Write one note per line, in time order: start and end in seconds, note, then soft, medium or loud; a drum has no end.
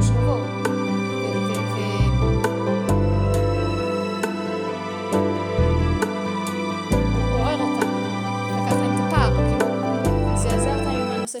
0.00 0.28 A1 medium
0.00 1.02 A2 medium
0.00 1.53 A2 medium
0.00 0.87 G3 medium
0.00 1.03 G3 medium
0.00 1.03 C4 medium
0.00 2.86 C4 medium
0.00 0.42 D4 medium
0.00 1.03 D4 medium
0.00 2.86 G4 medium
0.00 1.04 B4 medium
0.00 11.25 B5 medium
0.00 2.86 D6 medium
0.20 0.64 C4 medium
0.43 1.55 D4 medium
0.65 1.09 C4 medium
0.65 cross-stick medium
0.65 closed hi-hat medium
0.87 1.32 G3 medium
1.10 1.98 C4 medium
1.32 1.77 G3 medium
1.55 2.89 A2 medium
1.55 2.21 D4 medium
1.55 closed hi-hat medium
1.77 2.66 G3 medium
2.00 2.35 B1 medium
2.00 2.43 C4 medium
2.22 3.34 D4 medium
2.22 2.43 E4 medium
2.22 2.43 A4 medium
2.44 2.98 C4 medium
2.44 2.66 E4 medium
2.44 2.65 B4 medium
2.44 cross-stick loud
2.44 closed hi-hat medium
2.66 3.11 G3 medium
2.66 3.09 G4 medium
2.66 3.09 C5 medium
2.88 3.77 G1 medium
2.88 3.33 G2 medium
2.88 4.32 G3 medium
2.88 4.32 D4 medium
2.88 4.32 E4 medium
2.88 4.32 F4 medium
2.88 6.88 A4 medium
2.88 4.32 A4 medium
2.88 4.33 B4 loud
2.88 6.88 E5 medium
2.88 4.66 E6 medium
2.88 closed hi-hat medium
3.11 3.55 F3 medium
3.34 5.12 G2 medium
3.34 4.00 E4 medium
3.34 closed hi-hat medium
3.56 4.44 F3 medium
3.78 4.23 B3 medium
4.01 5.13 E4 medium
4.23 4.68 B3 medium
4.23 cross-stick loud
4.23 closed hi-hat medium
4.46 4.89 F3 medium
4.68 5.57 B3 medium
4.68 10.01 D6 medium
4.91 5.34 F3 medium
5.12 6.91 G2 medium
5.12 6.40 G3 medium
5.12 6.40 D4 medium
5.12 6.40 E4 medium
5.12 5.80 E4 medium
5.12 6.40 F4 medium
5.12 6.41 A4 medium
5.12 6.41 B4 medium
5.12 closed hi-hat medium
5.35 6.24 F3 medium
5.58 5.93 E1 medium
5.58 6.02 B3 medium
5.80 6.92 E4 medium
6.02 6.47 B3 medium
6.02 cross-stick loud
6.02 closed hi-hat medium
6.25 6.68 F3 medium
6.47 7.36 B3 medium
6.47 closed hi-hat medium
6.70 7.01 F3 medium
6.91 7.45 A1 loud
6.91 8.19 A2 medium
6.91 8.70 A2 medium
6.91 8.19 G3 medium
6.91 8.19 C4 medium
6.91 10.02 C4 medium
6.91 8.20 D4 medium
6.91 7.59 D4 medium
6.91 8.20 B4 medium
6.91 10.02 G5 medium
6.91 closed hi-hat medium
7.14 8.03 G3 medium
7.37 7.80 C4 medium
7.59 8.71 D4 medium
7.81 8.25 C4 medium
7.81 cross-stick loud
7.81 closed hi-hat medium
8.04 8.48 G3 medium
8.26 9.15 C4 medium
8.49 8.93 G3 medium
8.70 9.98 A2 medium
8.70 10.05 A2 medium
8.70 9.98 G3 medium
8.70 9.98 C4 medium
8.70 9.99 D4 medium
8.70 9.38 D4 medium
8.70 9.16 B4 medium
8.70 closed hi-hat medium
8.93 9.82 G3 medium
9.16 9.51 B1 medium
9.16 9.59 C4 medium
9.16 9.37 G4 soft
9.16 9.37 C5 medium
9.38 10.50 D4 medium
9.38 9.60 A4 medium
9.38 9.59 D5 medium
9.60 10.14 C4 medium
9.60 9.82 B4 medium
9.60 9.82 E5 medium
9.60 cross-stick loud
9.60 closed hi-hat medium
9.83 10.27 G3 medium
9.83 10.26 D5 medium
9.83 10.25 G5 medium
10.04 10.94 G1 medium
10.04 10.49 G2 medium
10.04 11.25 G3 medium
10.04 11.25 D4 medium
10.04 11.25 E4 medium
10.04 11.25 F4 medium
10.04 11.25 A4 medium
10.04 11.25 B4 medium
10.04 11.25 G5 medium
10.04 11.25 E6 medium
10.04 closed hi-hat medium
10.27 10.71 F3 medium
10.50 11.25 G2 medium
10.50 11.17 E4 medium
10.50 closed hi-hat medium
10.72 11.25 F3 medium
10.95 11.25 B3 medium
11.17 11.25 E4 medium